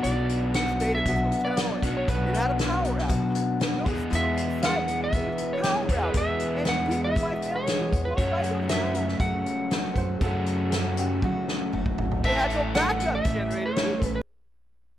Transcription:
<<
  \new Staff \with { instrumentName = "Electric slide guitar" } { \time 4/4 \key a \major \tempo 4 = 118 d''4 fis''8. e''4 d''4 cis''16 | b'4 r2. | e''4 fis''8. e''4 cis''4 b'16 | e''4 fis''8. e''4 cis''4 b'16 |
cis''4 e''4 fis''2~ | fis''2. r4 | e''4 fis''8. e''4 cis''4 b'16 | }
  \new Staff \with { instrumentName = "Upright piano" } { \time 4/4 \key a \major r1 | r1 | r1 | r1 |
r2. r8 <b' c''>8 | <gis' a'>4 <gis' a'>8 g'8 fis'4.~ fis'16 r16 | r1 | }
  \new Staff \with { instrumentName = "Steel-string acoustic guitar" } { \time 4/4 \key a \major <b, fis b d' fis'>4 <fis b d' fis'>8 <b d' fis'>8 <b, fis b d' fis'>4 <fis b d' fis'>8 <b d' fis'>8 | <b, fis b d' fis'>4 <fis b d' fis'>8 <b d' fis'>8 <b, fis b d' fis'>4 <fis b d' fis'>8 <e gis b gis'>8 | <e, b, e gis b gis'>4 <e gis b gis'>8 <e gis b gis'>8 <e, b, e gis b gis'>4 <e gis b gis'>4 | <e, b, e gis b gis'>4 <e gis b gis'>8 <e gis b gis'>8 <e, b, e gis b gis'>4 <e gis b gis'>8 <e gis b gis'>8 |
<fis, cis fis a cis' fis'>4 <fis a cis' fis'>8 <fis a cis' fis'>8 <fis, cis fis a cis' fis'>4 <fis a cis' fis'>8 <fis a cis' fis'>8 | <fis, cis fis a cis' fis'>4 <fis a cis' fis'>8 <fis a cis' fis'>8 <fis, cis fis a cis' fis'>4 <fis a cis' fis'>4 | <a, e a cis' a'>4 <e a cis' a'>8 <a cis' a'>8 <a, e a cis' a'>4 <e a cis' a'>8 <a cis' a'>8 | }
  \new Staff \with { instrumentName = "Overdriven electric guitar" } { \clef bass \time 4/4 \key a \major <b, fis b d' fis'>2.~ <b, fis b d' fis'>8 <b, fis b d' fis'>8~ | <b, fis b d' fis'>2.~ <b, fis b d' fis'>8 <e, b, e gis b gis'>8~ | <e, b, e gis b gis'>2.~ <e, b, e gis b gis'>8 <e, b, e gis b gis'>8~ | <e, b, e gis b gis'>2.~ <e, b, e gis b gis'>8 r8 |
<fis, cis fis a cis' fis'>1 | <fis, cis fis a cis' fis'>1 | <a, e a cis' a'>1 | }
  \new Staff \with { instrumentName = "Upright bass" } { \clef bass \time 4/4 \key a \major b,,2 b,,8 r4 b,,8 | b,,2 b,4. e,8 | e,2 e,8 r4 e,8 | e,2 e4. e,8 |
fis,2 fis,8 r4 fis,8 | fis,2 fis4 fis,,8 gis,,8 | a,,2 a,,8 r4 a,,8 | }
  \new DrumStaff \with { instrumentName = "Drums" } \drummode { \time 4/4 hh8 hh8 <hh sn>8 hh8 <hh bd>8 hh8 <hh sn>8 <hh bd>8 | <hh bd>8 hh8 <hh sn>8 hh16 sn16 <hh bd>8 hh8 <hh sn>8 <hh bd>8 | hh8 hh8 <hh sn>8 hh8 <hh bd>8 hh8 <hh sn>8 <hh bd>8 | <hh bd>8 hh8 <hh sn>8 hh8 <hh bd>8 hh8 <hh sn>8 <hh bd>8 |
<hh bd>8 hh8 <hh sn>8 hh16 sn16 <hh bd>8 hh8 <hh sn>8 <hh bd>8 | <hh bd>8 hh8 <hh sn>8 hh8 <bd tommh>8 sn8 toml16 bd16 tomfh16 tomfh16 | <cymc bd>8 hh8 <hh sn>8 hh8 <hh bd>8 hh8 <hh sn>8 <hh bd>8 | }
>>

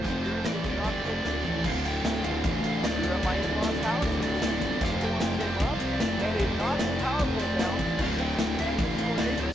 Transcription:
<<
  \new Staff \with { instrumentName = "Lead electric guitar" } { \time 4/4 \key d \minor \tempo 4 = 151 c''8. c''16 d''4 d''8 d''4. | f''8 g''4 f''4. d''8 d''8~ | d''2~ d''8 d''4. | f''8 g''4. f''8. d''8. c''8~ |
c''8 d''4 c''4 d''4. | f''8 g''4 f''4. d''8 d''8 | }
  \new Staff \with { instrumentName = "Distorted electric guitar" } { \clef bass \time 4/4 \key d \minor <f, c f>4 <a, e a>8 <d, a, d>8 <g, d g>8 <f, c f>8 <d, a, d>8 <a, e a>8 | <d, a, d>1 | <d, a, d>1 | <f, c f>1 |
<f, c f>1 | <d, a, d>1 | }
  \new Staff \with { instrumentName = "Distorted electric guitar" } { \clef bass \time 4/4 \key d \minor <f, c f>4 <a, e a>8 <d, a, d>8 <g, d g>8 <f, c f>8 <d, a, d>8 <a, e a>8 | <d, a, d>4. <d, a, d>4. <d, a, d>4 | <d, a, d>4. <d, a, d>4. <d, a, d>4 | <f, c f>4. <f, c f>4. <f, c f>4 |
<f, c f>4. <f, c f>4. <f, c f>4 | <d, a, d>4. <d, a, d>4. <d, a, d>4 | }
  \new Staff \with { instrumentName = "Fingered electric bass" } { \clef bass \time 4/4 \key d \minor f,,4 a,,8 d,,8 g,,8 f,,8 d,,8 a,,8 | d,,4 d,,8 d,,8 a,,8 a,,8 d,,8 d,,8 | d,,8 d,,8 d,,8 a,,8 d,,8 d,,8 d,,8 g,,8 | f,,4 f,,8 f,,8 c,8 c,8 f,,8 f,,8 |
f,,8 f,,8 f,,8 c,8 f,,8 f,,8 f,,8 a,,8 | d,,4 d,,8 d,,8 a,,8 a,,8 d,,8 d,,8 | }
  \new DrumStaff \with { instrumentName = "Drums" } \drummode { \time 4/4 <hh bd>8 hh8 <hh sn>8 <hh bd>8 <hh bd>8 hh8 sn8 tomfh8 | <cymc bd>8 cymr8 <cymr sn>8 cymr8 <bd cymr>8 cymr8 <cymr sn>8 cymr8 | <bd cymr>8 cymr8 <cymr sn>8 cymr8 <bd cymr>8 cymr8 <cymr sn>8 <bd cymr>8 | <bd cymr>8 cymr8 <cymr sn>8 cymr8 <bd cymr>8 cymr8 <cymr sn>8 cymr8 |
<bd cymr>8 cymr8 <cymr sn>8 cymr8 <bd cymr>8 cymr8 <cymr sn>8 <bd cymr>8 | <cymc bd>8 cymr8 <cymr sn>8 cymr8 <bd cymr>8 cymr8 <cymr sn>8 cymr8 | }
>>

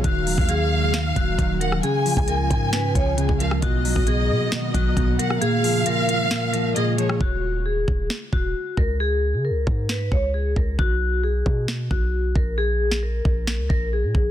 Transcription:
<<
  \new Staff \with { instrumentName = "Violin section" } { \time 4/4 \key ees \minor \tempo 4 = 134 f''2.~ f''8 ges''8 | aes''2.~ aes''8 f''8 | dis''2.~ dis''8 fis''8 | f''2. ees''8 des''8 |
r1 | r1 | r1 | r1 | }
  \new Staff \with { instrumentName = "Vibraphone" } { \time 4/4 \key ees \minor ges'4 aes'4 r8 ges'4 bes'8 | aes'4 bes'4 ces''8 des''8 aes'8 bes'8 | fis'4 aes'4 r8 fis'4 ais'8 | aes'4 bes'4. bes'8 aes'4 |
ges'4 aes'4 r8 ges'4 bes'8 | aes'4 bes'4 ces''8 des''8 aes'8 bes'8 | fis'4 aes'4 r8 fis'4 bes'8 | aes'4 bes'4. bes'8 aes'4 | }
  \new Staff \with { instrumentName = "Ambient pad" } { \clef bass \time 4/4 \key ees \minor <ees ges ais f''>1 | <des f aes f'>1 | <dis ais b fis'>1 | <des aes f'>1 |
r1 | r1 | r1 | r1 | }
  \new Staff \with { instrumentName = "Clean electric guitar" } { \clef bass \time 4/4 \key ees \minor ees8 ges8 ees4 ees8 ges8 ees8 ges8 | des8 f8 des4 des8 f8 des8 f8 | b,8 fis8 b,4 b,8 fis8 b,8 fis8 | bes,8 f8 bes,4 bes,8 f8 bes,8 f8 |
r1 | r1 | r1 | r1 | }
  \new Staff \with { instrumentName = "808-style bass" } { \clef bass \time 4/4 \key ees \minor ees,,8. ees,4.~ ees,16 ees,,8 ees,,4 | r8. des,8. aes,4 des,8. des,8. | b,,8. b,,8. b,16 r8. b,,8 b,,8 r8 | r1 |
ees,,4. ees,,8 r8 ees,,8 r8 des,8~ | des,8. des16. des,16. aes,4 des,4 des,8 | b,,4. b,4 b,,4 bes,,8~ | bes,,4. bes,,8. des,16 bes,,8. bes,16 bes,,8 | }
  \new DrumStaff \with { instrumentName = "Drums" } \drummode { \time 4/4 <hh bd>8 hho16 bd16 hh4 <hh sn>8 <hh bd>8 <hh bd>8 hh16 ss16 | hh8 hho16 bd16 hh8 <hh bd>8 <hh sn>8 <hh bd>8 hh16 bd16 hh16 ss16 | <hh bd>8 hho16 bd16 hh4 <hh sn>8 <hh bd>8 <hh bd>8 hh16 ss16 | hh8 hho8 hh8 hh8 <hh sn>8 hh8 hh8 hh16 ss16 |
bd4 r8 bd8 sn8 bd8 r8 bd8 | r4 r8 bd8 sn8 bd8 r8 bd8 | bd4 r8 bd8 sn8 bd8 r8 bd8 | r8. sn16 r8 bd8 sn8 bd8 r8 bd8 | }
>>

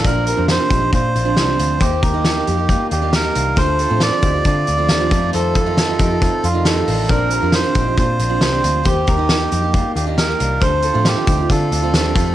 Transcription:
<<
  \new Staff \with { instrumentName = "Melodica" } { \time 4/4 \key bes \major \tempo 4 = 136 bes'4 c''4 c''2 | g'2~ g'8 g'8 bes'4 | c''4 d''4 d''2 | a'2~ a'8 f'8 a'4 |
bes'4 c''4 c''2 | g'2~ g'8 g'8 bes'4 | c''4 g'4 a'2 | }
  \new Staff \with { instrumentName = "Clean electric guitar" } { \time 4/4 \key bes \major <bes' d''>8 <g' bes'>4 <ees' g'>8 <d' f'>8 <d' f'>8 <d' g'>8 <d' f'>8 | <g' c''>8 <g' bes'>4 <ees' g'>8 <bes f'>8 <d' f'>8 <ees' g'>8 <d' f'>8 | <a' c''>8 <f' a'>4 <ees' g'>8 <d' f'>8 <d' f'>8 <d' g'>8 <c' f'>8 | <a' c''>8 <f' a'>4 <ees' g'>8 <c' f'>8 <d' f'>8 <ees' g'>8 <d' f'>8 |
<bes' d''>8 <g' bes'>4 <ees' g'>8 <d' f'>8 <d' f'>8 <d' g'>8 <d' f'>8 | <g' c''>8 <g' bes'>4 <ees' g'>8 <bes f'>8 <d' f'>8 <ees' g'>8 <d' f'>8 | <a' c''>8 <f' a'>4 <ees' g'>8 <d' f'>8 <d' f'>8 <d' g'>8 <c' f'>8 | }
  \new Staff \with { instrumentName = "Steel-string acoustic guitar" } { \time 4/4 \key bes \major <bes, f c' d' f'>8. <bes, f c' d' f'>8 <bes, f c' d' f'>8 <c' d' f'>4 <bes, f c' d' f'>8 <bes, f c' d' f'>8. | <ees bes ees' g'>8. <ees bes ees' g'>8 <ees bes ees' g'>8 <bes ees' g'>4 <ees bes ees' g'>8 <ees bes ees' g'>8. | <d f a c' f'>8. <d f a c' f'>8 <d f a c' f'>8 <a c' f'>4 <d f a c' f'>8 <d f a c' f'>16 <f, c ees a ees' f'>8~ | <f, c ees a ees' f'>8. <f, c ees a ees' f'>8 <f, c ees a ees' f'>8 <ees a ees' f'>4 <f, c ees a ees' f'>8 <f, c ees a ees' f'>8. |
<bes, f c' d' f'>8. <bes, f c' d' f'>8 <bes, f c' d' f'>8 <c' d' f'>4 <bes, f c' d' f'>8 <bes, f c' d' f'>8. | <ees bes ees' g'>8. <ees bes ees' g'>8 <ees bes ees' g'>8 <bes ees' g'>4 <ees bes ees' g'>8 <ees bes ees' g'>8. | <d f a c' f'>8. <d f a c' f'>8 <d f a c' f'>8 <a c' f'>4 <d f a c' f'>8 <d f a c' f'>16 <f, c ees a c' f'>8 | }
  \new Staff \with { instrumentName = "Picked electric bass" } { \clef bass \time 4/4 \key bes \major bes,,8. f,8 r16 bes,,8 bes,8 bes,,8 c,8 d,8 | ees,8 ees,4 f,8. r16 ees,4 c,8 | d,8. a,8 r16 d,8 d8 d,8 ees,8 f,8 | f,4. f,8. r16 f,4 a,,8 |
bes,,8. f,8 r16 bes,,8 bes,8 bes,,8 c,8 d,8 | ees,8 ees,4 f,8. r16 ees,4 c,8 | d,8. a,8 r16 d,8 d8 d,8 ees,8 f,8 | }
  \new DrumStaff \with { instrumentName = "Drums" } \drummode { \time 4/4 <hh bd>8 hh8 <hh sn>8 <hh bd>8 <hh bd>8 hh8 <hh sn>8 hh8 | <hh bd>8 <hh bd>8 <hh sn>8 hh8 <hh bd>8 hh8 <hh sn>8 hh8 | <hh bd>8 hh8 <hh sn>8 <hh bd>8 <hh bd>8 hh8 <hh sn>8 <hh bd>8 | hh8 <hh bd>8 <hh sn>8 <hh bd>8 <hh bd>8 hh8 <hh sn>8 hho8 |
<hh bd>8 hh8 <hh sn>8 <hh bd>8 <hh bd>8 hh8 <hh sn>8 hh8 | <hh bd>8 <hh bd>8 <hh sn>8 hh8 <hh bd>8 hh8 <hh sn>8 hh8 | <hh bd>8 hh8 <hh sn>8 <hh bd>8 <hh bd>8 hh8 <hh sn>8 <hh bd>8 | }
>>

